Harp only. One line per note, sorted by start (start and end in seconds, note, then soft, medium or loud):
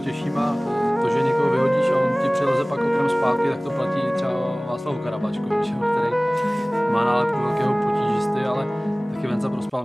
0.00 0.35 A#3 medium
0.00 0.51 C#4 medium
0.00 0.66 F#4 medium
0.06 1.11 D#3 loud
0.21 1.17 F#3 medium
0.36 0.81 A#3 medium
0.51 1.72 C#4 medium
0.66 1.87 F#4 medium
0.81 1.56 A#3 medium
1.12 1.26 D#3 medium
1.27 2.32 D#3 medium
1.42 2.38 F#3 medium
1.57 2.02 A#3 medium
1.72 2.93 C#4 medium
1.88 3.08 F#4 medium
2.03 2.78 A#3 medium
2.33 2.47 D#3 medium
2.48 3.53 D#3 medium
2.63 3.59 F#3 medium
2.78 3.24 A#3 medium
2.94 5.83 C#4 medium
3.09 4.29 F#4 medium
3.24 5.42 A#3 medium
3.54 3.68 D#3 medium
3.70 3.98 D#3 loud
3.85 4.05 F#3 medium
3.99 4.44 D#3 medium
4.15 4.50 F#3 medium
4.30 6.73 F#4 loud
4.45 4.74 D#3 medium
4.75 4.89 D#3 medium
4.90 5.95 D#3 loud
5.05 6.02 E3 medium
5.21 5.65 G#3 medium
5.36 6.57 B3 medium
5.51 6.03 E4 medium
5.66 6.02 G#3 medium
5.97 6.10 D#3 medium
6.12 7.17 D#3 loud
6.27 7.23 E3 medium
6.42 6.86 G#3 medium
6.57 7.78 B3 medium
6.72 7.24 E4 medium
6.88 7.23 G#3 medium
7.18 7.32 D#3 medium
7.33 8.38 D#3 loud
7.48 8.44 E3 medium
7.63 8.07 G#3 medium
7.79 8.99 B3 medium
7.94 8.45 E4 medium
8.09 8.44 G#3 medium
8.39 8.53 D#3 medium
8.54 9.59 D#3 loud
8.69 9.65 E3 medium
8.84 9.29 G#3 medium
9.00 9.70 B3 medium
9.15 9.66 E4 medium
9.30 9.65 G#3 medium
9.60 9.70 D#3 medium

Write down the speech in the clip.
těším a to, že někoho vyhodíš a on ti přileze pak okrem zpátky, tak to platí třeba o Václavu Karabáčkovi, že, který má nálepku velkého potížisty, ale taky Venca Prospal